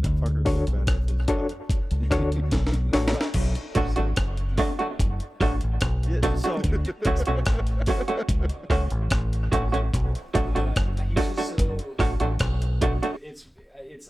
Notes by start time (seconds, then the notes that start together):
0.04 D2, kick, closed hi-hat
0.26 closed hi-hat
0.45 D4 F#4 A4 C#5, kick, open hi-hat
0.67 B1, closed hi-hat
0.87 kick, cross-stick, closed hi-hat
1.08 closed hi-hat
1.28 D4 F#4 A4 C#5, kick, closed hi-hat
1.49 closed hi-hat
1.70 kick, closed hi-hat
1.91 C#2, closed hi-hat
2.11 D2 D4 F#4 A4 C#5, kick, cross-stick, closed hi-hat
2.32 closed hi-hat
2.51 B1, kick, snare, closed hi-hat
2.67 snare
2.74 closed hi-hat
2.93 A1 D4 F#4 A4 C#5, snare, open hi-hat
3.08 snare
3.14 closed hi-hat
3.21 snare
3.34 B1, kick, closed hi-hat, crash
3.55 closed hi-hat
3.75 A1 F#3 A3 D4 F#4, kick, closed hi-hat
3.96 G#1 F#3 A3 D4 F#4, closed hi-hat
4.16 F#1, kick, cross-stick, closed hi-hat
4.37 closed hi-hat
4.58 F#3 A3 D4 F#4, kick, open hi-hat
4.79 F#3 A3 D4 F#4, closed hi-hat
5.00 F#1, kick, closed hi-hat
5.20 closed hi-hat
5.41 A1 F#3 A3 D4 F#4, kick, cross-stick, open hi-hat
5.61 A1, closed hi-hat
5.81 B1, kick, cross-stick, closed hi-hat
6.03 closed hi-hat
6.23 F#3 A3 D4 F#4, kick, closed hi-hat
6.44 F#3 A3 D4 F#4, closed hi-hat
6.64 D2, kick, closed hi-hat
6.85 closed hi-hat
7.05 C#2 F#3 A3 C#4 F#4, kick, closed hi-hat
7.25 B1 F#3 A3 C#4 F#4, closed hi-hat
7.46 A1, kick, cross-stick, closed hi-hat
7.67 closed hi-hat
7.86 F#3 A3 C#4 F#4, kick, open hi-hat
8.08 F#3 A3 C#4 F#4, closed hi-hat
8.29 C#2, kick, closed hi-hat
8.49 closed hi-hat
8.70 C#2 F#3 A3 C#4 F#4, kick, cross-stick, open hi-hat
8.90 A1, closed hi-hat
9.10 A1, kick, cross-stick, closed hi-hat
9.33 closed hi-hat
9.52 A1 F#3 A3 C#4 F#4, kick, closed hi-hat
9.72 F#3 A3 C#4 F#4, closed hi-hat
9.94 B1, kick, closed hi-hat
10.15 closed hi-hat
10.34 A1 F#3 A3 D4 F#4, kick, closed hi-hat
10.55 G#1 F#3 A3 D4 F#4, closed hi-hat
10.76 F#1, kick, cross-stick, closed hi-hat
10.97 closed hi-hat
11.16 F#3 A3 D4 F#4, kick, open hi-hat
11.38 F#3 A3 D4 F#4, closed hi-hat
11.58 F#1, kick, closed hi-hat
11.79 closed hi-hat
11.99 A1 F#3 A3 D4 F#4, kick, cross-stick, open hi-hat
12.20 A1 F#3 A3 D4 F#4, closed hi-hat
12.39 B1, kick, cross-stick, closed hi-hat
12.62 closed hi-hat
12.81 F#3 A3 D4 F#4, kick, closed hi-hat
13.03 F#3 A3 D4 F#4, closed hi-hat